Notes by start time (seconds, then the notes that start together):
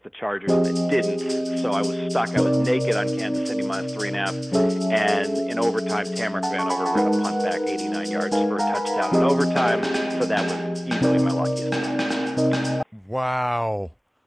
0.47 F3 C4 G4 G#4 D#5, shaker
0.64 shaker
0.75 shaker
0.91 shaker
1.03 shaker
1.18 shaker
1.29 shaker
1.45 shaker
1.56 shaker
1.72 shaker
1.83 shaker
2.10 shaker
2.26 shaker
2.36 C3 C4 D#4 A#4 C#5, shaker
2.46 D5
2.53 shaker
2.64 shaker
2.80 shaker
2.92 shaker
3.07 shaker
3.19 shaker
3.34 shaker
3.45 shaker
3.61 shaker
3.72 shaker
3.88 shaker
3.99 shaker
4.26 shaker
4.42 shaker
4.52 F#3 C#4 G#4 A4 E5, shaker
4.69 shaker
4.81 shaker
4.96 shaker
5.08 shaker
5.23 shaker
5.35 shaker
5.50 shaker
5.62 shaker
5.78 shaker
5.89 shaker
6.05 shaker
6.16 shaker
6.43 F#5 A5, shaker
6.59 A5 C#6, shaker
6.70 G#5 B5, shaker
6.86 F#5 A5, shaker
6.95 G#3 D#4 A#4 B4 F#5, shaker
7.13 shaker
7.24 shaker
7.40 shaker
7.51 shaker
7.67 shaker
7.78 shaker
7.94 shaker
8.05 shaker
8.21 shaker
8.31 G#3 D#4 A#4 B4 F5 G#5, shaker
8.59 F5 F#5 A#5, shaker
8.75 G#5 B5, shaker
8.86 shaker
9.02 B5 D#6, shaker
9.12 F3 C4 G4 G#4 D#5, shaker
9.29 shaker
9.40 shaker
9.56 cross-stick, shaker
9.67 shaker
9.83 cross-stick, shaker
9.94 cross-stick, shaker
10.10 shaker
10.21 shaker
10.37 cross-stick, shaker
10.48 shaker
10.75 shaker
10.91 cross-stick, shaker
11.01 C3 C4 D#4 A#4 D5, shaker
11.18 shaker
11.29 shaker
11.45 shaker
11.56 shaker
11.72 cross-stick, shaker
11.83 shaker
11.99 cross-stick, shaker
12.10 cross-stick, shaker
12.26 shaker
12.37 C3 C4 D#4 A#4 D#5, shaker
12.53 cross-stick, shaker
12.64 shaker